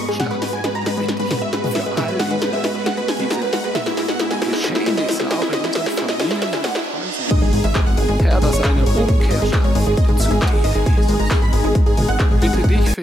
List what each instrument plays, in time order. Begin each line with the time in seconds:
Already playing: string section G#2 G#3 B3 D#4 D#5, riser
0.08 synth pluck G#3, supersaw synth G#4, digital synth lead G#4, closed hi-hat
0.20 synth pluck G#3, string section C#4 F#4, supersaw synth F#5, digital synth lead F#5, snare, closed hi-hat, mid tom
0.31 synth pluck G#3, digital synth lead B4, supersaw synth B4, closed hi-hat
0.42 synth pluck G#3, supersaw synth B4, digital synth lead B4, snare, open hi-hat
0.53 synth pluck G#3, supersaw synth G#5, digital synth lead G#5, closed hi-hat
0.64 synth pluck G#3, supersaw synth B4, digital synth lead B4, snare, closed hi-hat
0.75 synth pluck G#3, supersaw synth A#5, digital synth lead A#5, closed hi-hat
0.86 synth pluck G#3, supersaw synth B4, digital synth lead B4, snare, open hi-hat
0.97 synth pluck G#3, supersaw synth B4, digital synth lead B4, closed hi-hat
1.08 synth pluck G#3, snare, closed hi-hat
1.20 synth pluck G#3, digital synth lead B4, supersaw synth B4, closed hi-hat
1.31 synth pluck G#3, supersaw synth B4, digital synth lead B4, snare, open hi-hat, mid tom
1.42 synth pluck G#3, supersaw synth E5, digital synth lead E5, closed hi-hat
1.53 synth pluck G#3, digital synth lead B4, supersaw synth B4, snare, closed hi-hat
1.64 synth pluck G#3, supersaw synth B4, digital synth lead B4, closed hi-hat, mid tom
1.75 synth pluck G#3, supersaw synth E5, digital synth lead E5, snare, open hi-hat
1.86 synth pluck G#3, supersaw synth B4, digital synth lead B4, closed hi-hat
1.97 synth pluck G#3, digital synth lead E5, supersaw synth E5, snare, closed hi-hat, mid tom
2.08 synth pluck G#3, digital synth lead B4, supersaw synth B4, closed hi-hat
2.19 synth pluck G#3, digital synth lead F#5, supersaw synth F#5, snare, open hi-hat
2.31 synth pluck G#3, supersaw synth B4, digital synth lead B4, closed hi-hat
2.42 synth pluck G#3, digital synth lead B4, supersaw synth B4, snare, closed hi-hat
2.53 synth pluck G#3, digital synth lead E5, supersaw synth E5, open hi-hat
2.64 synth pluck G#3, supersaw synth B4, digital synth lead B4, snare, open hi-hat
2.75 synth pluck G#3, digital synth lead B4, supersaw synth B4, closed hi-hat
2.86 synth pluck G#3, supersaw synth F#5, digital synth lead F#5, snare, closed hi-hat
2.97 synth pluck G#3, supersaw synth B4, digital synth lead B4, closed hi-hat
3.08 synth pluck G#3, supersaw synth G#5, digital synth lead G#5, snare, open hi-hat
3.19 synth pluck G#3, supersaw synth B4, digital synth lead B4, closed hi-hat
3.30 synth pluck G#3, digital synth lead A#5, supersaw synth A#5, snare, closed hi-hat
3.42 synth pluck G#3, digital synth lead B4, supersaw synth B4, closed hi-hat
3.53 synth pluck G#3, supersaw synth F#5, digital synth lead F#5, snare, open hi-hat
3.64 synth pluck G#3, digital synth lead B4, supersaw synth B4, closed hi-hat
3.75 string section G#2 G#3 B3 D#4, synth pluck G#3, digital synth lead E5, supersaw synth E5, snare, closed hi-hat, mid tom
3.86 synth pluck G#3, digital synth lead E4, supersaw synth E4, snare, closed hi-hat
3.97 synth pluck G#3, digital synth lead E4, supersaw synth E4, snare, open hi-hat
4.08 synth pluck G#3, digital synth lead F#5, supersaw synth F#5, snare, closed hi-hat
4.19 synth pluck G#3, digital synth lead E4, supersaw synth E4, snare, closed hi-hat
4.30 synth pluck G#3, digital synth lead G#5, supersaw synth G#5, snare, closed hi-hat
4.42 synth pluck G#3, digital synth lead E4, supersaw synth E4, snare, open hi-hat
4.53 synth pluck G#3, supersaw synth E4, digital synth lead E4, snare, closed hi-hat
4.64 synth pluck G#3, snare, closed hi-hat
4.75 synth pluck G#3, digital synth lead E4, supersaw synth E4, snare, closed hi-hat
4.86 synth pluck G#3, digital synth lead E4, supersaw synth E4, snare, open hi-hat, mid tom
4.97 synth pluck G#3, digital synth lead D#5, supersaw synth D#5, snare, closed hi-hat
5.08 synth pluck G#3, digital synth lead E4, supersaw synth E4, snare, closed hi-hat
5.19 synth pluck G#3, digital synth lead E4, supersaw synth E4, snare, closed hi-hat, mid tom
5.31 synth pluck G#3, digital synth lead D#5, supersaw synth D#5, snare, open hi-hat
5.42 synth pluck G#3, digital synth lead E4, supersaw synth E4, snare, closed hi-hat
5.53 synth pluck G#3, digital synth lead D#5, supersaw synth D#5, snare, closed hi-hat, mid tom
5.64 synth pluck G#3, supersaw synth E4, digital synth lead E4, snare, closed hi-hat
5.75 synth pluck G#3, supersaw synth E5, digital synth lead E5, snare, open hi-hat
5.86 synth pluck G#3, supersaw synth E4, digital synth lead E4, snare
5.97 synth pluck G#3, supersaw synth E4, digital synth lead E4, snare, closed hi-hat
6.08 synth pluck G#3, digital synth lead D#5, supersaw synth D#5, snare, open hi-hat
6.20 synth pluck G#3, supersaw synth E4, digital synth lead E4, snare, open hi-hat
6.31 synth pluck G#3, digital synth lead E4, supersaw synth E4, snare, closed hi-hat
6.42 synth pluck G#3, digital synth lead E5, supersaw synth E5, snare, closed hi-hat, reverse cymbal
6.53 synth pluck G#3, supersaw synth E4, digital synth lead E4, snare, closed hi-hat
6.64 synth pluck G#3, digital synth lead F#5, supersaw synth F#5, snare, open hi-hat
6.75 synth pluck G#3, supersaw synth E4, digital synth lead E4, snare, closed hi-hat
7.31 string section G#3 B3 D#4, synth pluck G#3, digital synth lead D#5, supersaw synth D#5, kick, closed hi-hat, mid tom, crash, impact
7.42 analog synth bass G#1, synth pluck G#3, supersaw synth G#4, digital synth lead G#4
7.53 analog synth bass G#1, synth pluck G#3, digital synth lead G#4, supersaw synth G#4, open hi-hat
7.64 analog synth bass G#1, synth pluck G#3, digital synth lead E5, supersaw synth E5, closed hi-hat
7.75 synth pluck G#3, digital synth lead G#4, supersaw synth G#4, kick, clap, closed hi-hat
7.86 analog synth bass G#1, synth pluck G#3, digital synth lead F#5, supersaw synth F#5
7.97 analog synth bass G#1, synth pluck G#3, digital synth lead G#4, supersaw synth G#4, open hi-hat
8.08 analog synth bass G#1, synth pluck G#3, digital synth lead G#4, supersaw synth G#4, closed hi-hat
8.20 synth pluck G#3, kick, closed hi-hat
8.31 analog synth bass G#2, synth pluck G#3, supersaw synth G#4, digital synth lead G#4, closed hi-hat
8.42 analog synth bass G#1, synth pluck G#3, digital synth lead G#4, supersaw synth G#4, open hi-hat, mid tom
8.53 analog synth bass G#1, synth pluck G#3, digital synth lead C#5, supersaw synth C#5, closed hi-hat
8.64 synth pluck G#3, digital synth lead G#4, supersaw synth G#4, kick, clap, closed hi-hat
8.75 analog synth bass G#1, synth pluck G#3, digital synth lead G#4, supersaw synth G#4, mid tom
8.86 analog synth bass G#1, synth pluck G#3, digital synth lead C#5, supersaw synth C#5, open hi-hat
8.97 analog synth bass G#1, synth pluck G#3, digital synth lead G#4, supersaw synth G#4, closed hi-hat
9.08 synth pluck G#3, digital synth lead C#5, supersaw synth C#5, kick, closed hi-hat, mid tom
9.20 analog synth bass G#1, synth pluck G#3, digital synth lead G#4, supersaw synth G#4
9.31 analog synth bass G#1, synth pluck G#3, digital synth lead D#5, supersaw synth D#5, open hi-hat
9.42 analog synth bass G#1, synth pluck G#3, digital synth lead G#4, supersaw synth G#4, closed hi-hat
9.53 synth pluck G#3, digital synth lead G#4, supersaw synth G#4, kick, clap, closed hi-hat
9.64 analog synth bass G#1, synth pluck G#3, digital synth lead C#5, supersaw synth C#5, closed hi-hat
9.75 analog synth bass G#1, synth pluck G#3, supersaw synth G#4, digital synth lead G#4, open hi-hat
9.86 analog synth bass G#1, synth pluck G#3, supersaw synth G#4, digital synth lead G#4, closed hi-hat
9.97 synth pluck G#3, supersaw synth D#5, digital synth lead D#5, kick, closed hi-hat
10.09 analog synth bass G#2, synth pluck G#3, supersaw synth G#4, digital synth lead G#4, closed hi-hat, mid tom
10.20 analog synth bass G#1, synth pluck G#3, digital synth lead E5, supersaw synth E5, open hi-hat
10.31 analog synth bass G#1, synth pluck G#3, digital synth lead G#4, supersaw synth G#4, closed hi-hat
10.42 synth pluck G#3, digital synth lead F#5, supersaw synth F#5, kick, clap, closed hi-hat
10.53 analog synth bass G#1, synth pluck G#3, digital synth lead G#4, supersaw synth G#4
10.64 analog synth bass G#1, synth pluck G#3, supersaw synth D#5, digital synth lead D#5, open hi-hat
10.75 analog synth bass G#1, synth pluck G#3, supersaw synth G#4, digital synth lead G#4, closed hi-hat
10.86 synth pluck G#3, supersaw synth G#5, digital synth lead G#5, kick, closed hi-hat, mid tom
10.97 analog synth bass G#1, synth pluck G#3, supersaw synth G#4, digital synth lead G#4
11.08 analog synth bass G#1, synth pluck G#3, supersaw synth G#4, digital synth lead G#4, open hi-hat
11.19 analog synth bass G#1, synth pluck G#3, supersaw synth A#5, digital synth lead A#5, closed hi-hat
11.31 synth pluck G#3, supersaw synth G#4, digital synth lead G#4, kick, clap, closed hi-hat
11.42 analog synth bass G#1, synth pluck G#3, supersaw synth B5, digital synth lead B5
11.53 analog synth bass G#1, synth pluck G#3, supersaw synth G#4, digital synth lead G#4, open hi-hat
11.64 analog synth bass G#1, synth pluck G#3, supersaw synth G#4, digital synth lead G#4, closed hi-hat
11.75 synth pluck G#3, kick, closed hi-hat
11.86 analog synth bass G#2, synth pluck G#3, supersaw synth G#4, digital synth lead G#4, closed hi-hat
11.97 analog synth bass G#1, synth pluck G#3, digital synth lead G#4, supersaw synth G#4, open hi-hat, mid tom
12.08 analog synth bass G#1, synth pluck G#3, supersaw synth F#5, digital synth lead F#5, closed hi-hat
12.19 digital synth lead G#4, supersaw synth G#4, kick, clap, closed hi-hat
12.31 analog synth bass G#1, synth pluck G#3, supersaw synth G#4, digital synth lead G#4, mid tom
12.42 analog synth bass G#1, synth pluck G#3, supersaw synth F#5, digital synth lead F#5, open hi-hat
12.53 analog synth bass G#1, synth pluck G#3, supersaw synth G#4, digital synth lead G#4, closed hi-hat
12.64 synth pluck G#3, supersaw synth F#5, digital synth lead F#5, kick, closed hi-hat, mid tom
12.75 analog synth bass G#1, synth pluck G#3, supersaw synth G#4, digital synth lead G#4
12.86 analog synth bass G#1, synth pluck G#3, supersaw synth G#5, digital synth lead G#5, open hi-hat